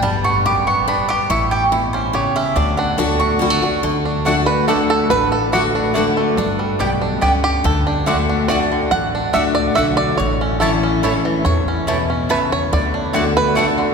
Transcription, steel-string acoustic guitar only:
\new Staff \with { instrumentName = "Steel-string acoustic guitar" } { \time 3/4 \key d \major \tempo 4 = 142 << { r2. | r2. | r4 <d a d' fis'>4 <d a d' fis'>8 <d' fis'>8 | r4 <d a d' fis'>4 <d a d' fis'>4 |
r4 <d a d' fis'>4 <d a d' fis'>4 | r2. | r4 <d a d' fis'>4 <d a d' fis'>4 | r4 <a d' fis'>4 <d a d' fis'>4 |
r4 <e a cis' e'>4 <e a cis' e'>4 | r2. | r4 <d a d' fis'>4 <d a d' fis'>4 | } \\ { g,4 fis,4 g,4 | a,4 b,4 cis4 | d2 r4 | d2 r4 |
a,2 r4 | g,4 b,4 cis'4 | d2 r4 | a,2 r4 |
a,2 r4 | e,4 b,4 cis4 | d2 r4 | } >> }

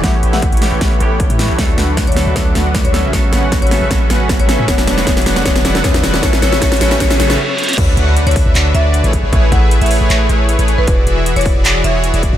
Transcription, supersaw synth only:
\new Staff \with { instrumentName = "Supersaw synth" } { \time 4/4 \key a \major \tempo 4 = 155 <a e' g' b' cis''>8 <a e' g' b' e''>8. <a e' g' b' cis''>8 <a e' g' b' cis''>16 <a e' g' b' cis''>8 <a e' g' b' cis''>8. <a e' g' b' cis''>8 <a e' g' b' cis''>16 | <d d' fis' b' e''>8 <d d' fis' b' fis''>8. <d d' fis' b' e''>8 <d d' fis' b' e''>16 <d d' fis' b' e''>8 <d d' fis' b' fis''>8. <d d' fis' b' e''>8 <cis cis' fis' b' e''>16 | <cis cis' fis' b' e''>8 <cis cis' fis' b' fis''>8. <cis cis' fis' b' e''>8 <cis cis' fis' b' e''>16 <cis cis' fis' b' e''>8 <cis cis' fis' b' fis''>8. <cis cis' fis' b' e''>8 <cis cis' fis' b' e''>16 | <d d' fis' b' e''>8 <d d' fis' b' fis''>8 <d d' fis' b' e''>8 <d d' fis' b' fis''>8 <d d' fis' b' e''>8 <d d' fis' b' fis''>8 <d d' fis' b' e''>8 <d d' fis' b' fis''>8 |
<cis cis' fis' b' e''>8 <cis cis' fis' b' e''>8 <cis cis' fis' b' e''>8 <cis cis' fis' b' e''>8 <cis cis' fis' b' e''>8 <cis cis' fis' b' e''>8 r4 | <d d' fis' b' e''>8 <d d' fis' b' fis''>8. <d d' fis' b' e''>8 <d d' fis' b' e''>16 <d d' fis' b' e''>8 <d d' fis' b' d''>8. <a e' gis' b' cis''>8 <a e' gis' b' cis''>16 | <a e' gis' b' cis''>8 <a e' gis' b' e''>8. <a e' gis' b' cis''>8 <a e' gis' b' cis''>16 <a e' gis' b' cis''>8 <a e' gis' b' cis''>8. <a e' gis' b' cis''>8 <a e' gis' b' cis''>16 | <e e' fis' gis' d''>8 <e e' fis' gis' e''>8. <e e' fis' gis' d''>8 <e e' fis' gis' d''>16 <e e' fis' gis' d''>8 <e e' fis' gis' cis''>8. <e e' fis' gis' d''>8 <e e' fis' gis' d''>16 | }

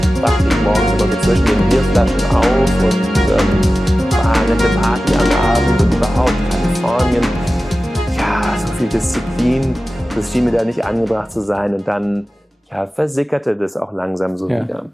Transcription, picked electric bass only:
\new Staff \with { instrumentName = "Picked electric bass" } { \clef bass \time 4/4 \key f \phrygian \tempo 4 = 125 ges16 c'16 r16 des'16 bes8. ges16 ges16 r16 ges16 des'16 bes16 ges8. | ges16 c'16 r16 des'16 bes8. ges16 ges16 r16 ges16 des'16 bes16 ges8. | ges16 c'16 r16 des'16 bes8. ges16 ges16 r16 ges16 ges16 r16 bes16 r16 ges16 | f16 bes16 r16 c'16 aes8. f16 f16 r8 c'16 aes16 f16 f16 r16 |
f16 bes16 r16 c'16 aes8. f16 f16 r8 c'16 aes16 f16 f16 r16 | f16 bes16 r16 c'16 aes8. f16 f16 r8 c'16 aes16 f16 f16 r16 | f16 bes16 r16 c'16 aes8. f16 f16 r8 c'16 aes16 f16 f16 r16 | }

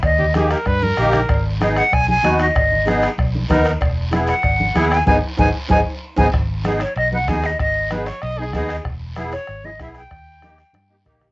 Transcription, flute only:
\new Staff \with { instrumentName = "Flute" } { \time 4/4 \key gis \minor \tempo 4 = 191 dis''4 r2. | r4. fis''8 gis''8 gis''4 dis''8~ | dis''4. r2 r8 | r4. fis''2 gis''8 |
gis''8 r8 gis''8 r8 gis''8 r4 gis''8 | r4. cis''8 dis''8 fis''8 gis''8 dis''8 | dis''4 r2. | r4. cis''4 dis''8 e''8 g''8~ |
g''2. r4 | }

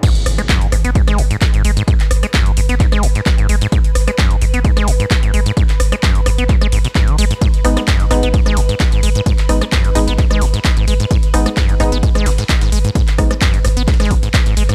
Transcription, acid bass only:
\new Staff \with { instrumentName = "Acid bass" } { \clef bass \time 4/4 \key gis \minor \tempo 4 = 130 gis,16 r8 gis16 fis,16 gis,16 gis,16 b16 gis,16 gis16 gis,16 gis,16 gis,16 gis,16 gis16 gis,16 | gis,16 r8 gis16 fis,16 gis,16 gis,16 b16 gis,16 gis16 gis,16 gis,16 gis,16 gis,16 gis16 gis,16 | gis,16 r8 gis16 fis,16 gis,16 gis,16 b16 gis,16 gis16 gis,16 gis,16 gis,16 gis,16 gis16 gis,16 | gis,16 r8 gis16 fis,16 gis,16 gis,16 b16 gis,16 gis16 gis,16 b,16 gis,16 dis16 gis16 gis,16 |
gis,16 r8 gis16 fis,16 gis,16 gis,16 b16 gis,16 gis16 gis,16 gis,16 gis,16 gis,16 gis16 gis,16 | gis,16 r8 gis16 fis,16 gis,16 gis,16 b16 gis,16 gis16 gis,16 gis,16 gis,16 gis,16 gis16 gis,16 | gis,16 r8 gis16 fis,16 gis,16 gis,16 b16 gis,16 gis16 gis,16 gis,16 gis,16 gis,16 gis16 gis,16 | gis,16 r8 gis16 fis,16 gis,16 gis,16 b16 gis,16 gis16 gis,16 gis,16 gis,16 gis,16 gis16 gis,16 | }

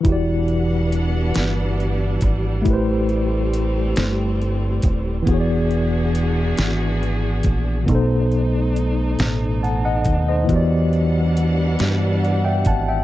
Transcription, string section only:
\new Staff \with { instrumentName = "String section" } { \time 6/8 \key e \minor \tempo 4. = 46 << { <e b d' fis''>2. | <a c'>2. | <e d' fis'>2. | a2. |
<e d' fis''>2. | } \\ { g2.~ | g2. | gis'2. | dis'2. |
g2. | } >> }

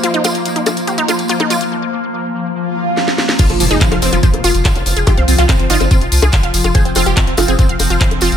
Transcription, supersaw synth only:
\new Staff \with { instrumentName = "Supersaw synth" } { \time 4/4 \key c \phrygian \tempo 4 = 143 r1 | r1 | f'16 f16 f16 ees'16 f16 f16 c'16 f16 f16 r4. r16 | g'16 c'16 c'16 f'16 c'16 c'16 ees'16 c'16 c'16 r4. r16 |
aes'16 c'16 c'16 g'16 c'16 c'16 f'16 c'16 c'16 r4. r16 | }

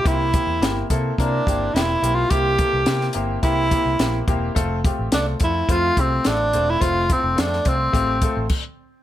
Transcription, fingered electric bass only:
\new Staff \with { instrumentName = "Fingered electric bass" } { \clef bass \time 4/4 \key c \mixolydian \tempo 4 = 106 c,8. e,16 g,,8 c8 c8 g,,8 e,,8 b,,8 | c,8. c,16 c8 g,,8 c,8. c,16 bes,,8 e,,8 | f,,8. a,,16 c,8 f,8 f,8 c,8 a,,8 e,,8 | f,,8. f,,16 f,8 c,8 a,,8. a,,16 r4 | }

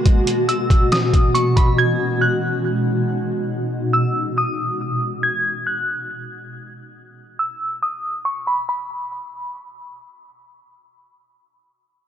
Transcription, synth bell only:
\new Staff \with { instrumentName = "Synth bell" } { \time 4/4 \key b \major \tempo 4 = 139 r4 e'''4 dis'''4 cis'''8 b''8 | gis'''4 fis'''4 r2 | r4 e'''4 dis'''2 | gis'''4 fis'''4 r2 |
r4 e'''4 dis'''4 cis'''8 b''8 | b''2. r4 | r1 | }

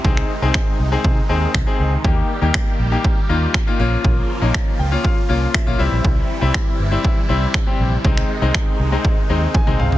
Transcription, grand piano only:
\new Staff \with { instrumentName = "Grand piano" } { \time 4/4 \key aes \major \tempo 4 = 120 << { r1 | r1 | r4. g''8 f''4 fes''4 | r1 |
r2. aes''8 f''8 | } \\ { <c' ees' aes'>8 r16 <c' ees' aes'>8. r16 <c' ees' aes'>8 r16 <c' ees' aes'>8 r16 <c' ees' aes'>8 r16 | <bes ees' g'>8 r16 <bes ees' g'>8. r16 <bes ees' g'>8 r16 <bes ees' f'>8 r16 <bes ees' f'>16 <bes des' f'>8~ | <bes des' f'>8 r16 <bes des' ees'>8. r16 <bes des' f'>8 r16 <bes des' f'>8 r16 <bes des' f'>16 <g c' e'>8~ | <g c' e'>8 r16 <g c' e'>8. r16 <g c' e'>8 r16 <g c' e'>8 r16 <g c' g'>8 r16 |
<aes c' ees'>8 r16 <aes c' ees'>8. r16 <aes c' ees'>8 r16 <aes c' ees'>8 r16 <aes c' ees'>8 r16 | } >> }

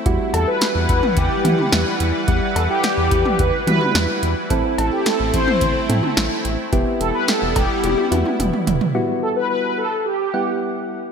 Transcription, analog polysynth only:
\new Staff \with { instrumentName = "Analog polysynth" } { \time 4/4 \key e \minor \tempo 4 = 108 r8 a'16 b'16 b'4 g'4. r8 | r8 a'16 g'4~ g'16 b'8 b'4 r8 | r8 a'16 g'16 a'8 c''4 r4. | r8 a'16 b'16 a'8 g'4. r4 |
r8 a'16 b'16 b'8 a'8 g'4. r8 | }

